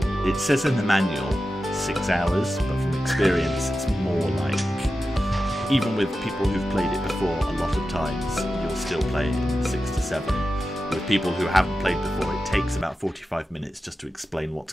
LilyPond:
<<
  \new Staff \with { instrumentName = "Mandolin" } { \time 4/4 \key g \major \tempo 4 = 94 d''4 r8 c''8 b'8 a'8 b'8 d''8 | c''4 e''2 r4 | d''4 r8 c''8 b'8 a'8 b'8 d''8 | b'4 e''2 r4 |
d''4 r8 c''8 b'8 a'8 b'8 d''8 | }
  \new Staff \with { instrumentName = "Steel-string acoustic guitar" } { \time 4/4 \key g \major <g b d' a'>4 <g d' a'>4 <g b d' a'>4 <g b d' a'>8 <b d' a'>8 | <c g c' e' g'>4 <g c' e' g'>8 <c' e' g'>8 <c g c' e' g'>4 <g c' e' g'>8 <c' e' g'>8 | <g b d' a'>4 <g b d' a'>8 <d' a'>8 <g b d' a'>4 <g b d' a'>8 <b d' a'>8 | <e, b, g b e' fis'>4 <g b e' fis'>8 <g b e' fis'>8 <e, b, g b e' fis'>4 <g b e' fis'>8 <g b e' fis'>8 |
<g b d' a'>4 <g d' a'>4 <g b d' a'>4 <g b d' a'>8 <b d' a'>8 | }
  \new Staff \with { instrumentName = "Overdriven electric guitar" } { \time 4/4 \key g \major g8 b8 g8 d'8 g8 b8 a'8 d'8 | c8 c'8 g8 e'8 g8 c'8 g'8 e'8 | g8 b8 g8 d'8 g8 b8 a'8 d'8 | e,8 b8 g8 e'8 g8 b8 fis'8 e'8 |
g8 b8 g8 d'8 g8 b8 a'8 d'8 | }
  \new Staff \with { instrumentName = "Upright bass" } { \clef bass \time 4/4 \key g \major g,,8 r4. g,,4. g,8 | c,2 g,4. a,,8 | g,,8 r4. g,,4. f,,8 | e,,2 b,,4. d,8 |
g,,8 r4. g,,4. b,,8 | }
  \new DrumStaff \with { instrumentName = "Drums" } \drummode { \time 4/4 <hh bd>8 hh16 hh16 <hh ss>8 hh16 hh16 <hh bd>8 hh16 hh16 <hh ss>8 <hh bd>16 hh16 | <hh bd>8 hh16 hh16 <hh ss>8 hh16 hh16 <hh bd>8 hh16 hh16 <hh ss>8 <hh bd>16 hh16 | <hh bd>8 hh16 hh16 <hh ss>8 hh16 hh16 <hh bd>8 hh16 hh16 <hh ss>8 <hh bd>16 hh16 | <hh bd>8 hh16 hh16 <hh ss>8 hh16 hh16 <hh bd>8 hh16 hh16 <hh ss>8 <hh bd>16 hh16 |
<hh bd>8 hh16 hh16 <hh ss>8 hh16 hh16 <hh bd>8 hh16 hh16 <hh ss>8 <hh bd>16 hh16 | }
>>